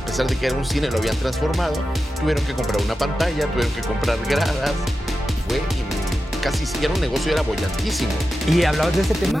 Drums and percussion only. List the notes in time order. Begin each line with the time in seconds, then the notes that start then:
0.08 closed hi-hat
0.29 kick, snare, closed hi-hat
0.49 closed hi-hat
0.70 kick, snare, closed hi-hat
0.91 closed hi-hat
0.97 closed hi-hat
1.02 closed hi-hat
1.07 closed hi-hat
1.12 kick, snare, closed hi-hat
1.33 closed hi-hat
1.54 kick, snare, closed hi-hat
1.75 closed hi-hat
1.95 kick, snare, closed hi-hat
2.16 closed hi-hat
2.37 kick, snare, closed hi-hat
2.58 closed hi-hat
2.64 closed hi-hat
2.69 closed hi-hat
2.74 closed hi-hat
2.79 kick, snare, closed hi-hat
3.00 closed hi-hat
3.20 kick, snare, closed hi-hat
3.41 closed hi-hat
3.62 kick, snare, closed hi-hat
3.83 closed hi-hat
4.04 kick, snare, closed hi-hat
4.25 closed hi-hat
4.30 closed hi-hat
4.36 closed hi-hat
4.40 closed hi-hat
4.45 kick, snare, closed hi-hat
4.66 snare, closed hi-hat
4.87 kick, snare, closed hi-hat
5.08 snare, closed hi-hat
5.29 kick, snare, closed hi-hat
5.50 snare, closed hi-hat
5.70 kick, snare, closed hi-hat
5.91 snare, closed hi-hat
5.97 closed hi-hat
6.02 closed hi-hat
6.07 closed hi-hat
6.12 kick, snare, closed hi-hat
6.33 snare, closed hi-hat
6.54 kick, snare, closed hi-hat
6.75 snare, closed hi-hat
6.95 kick, snare, closed hi-hat
7.16 snare, closed hi-hat
7.37 kick, snare, closed hi-hat
7.58 snare, closed hi-hat
7.63 closed hi-hat
7.69 closed hi-hat
7.74 closed hi-hat
7.79 kick, snare, closed hi-hat
7.90 snare
8.00 snare, closed hi-hat
8.10 snare
8.20 kick, snare, closed hi-hat
8.31 snare
8.41 snare, closed hi-hat
8.52 snare
8.62 kick, snare, closed hi-hat
8.73 snare
8.83 snare, closed hi-hat
8.94 snare
9.04 kick, snare, closed hi-hat
9.15 snare
9.25 snare, closed hi-hat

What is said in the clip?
a pesar de que era un cine, lo habían transformado. Tuvieron que comprar una pantalla, tuvieron que comprar gradas. Y fue casi, era un negocio, era bollantísimo. ¿Y hablabas de este tema?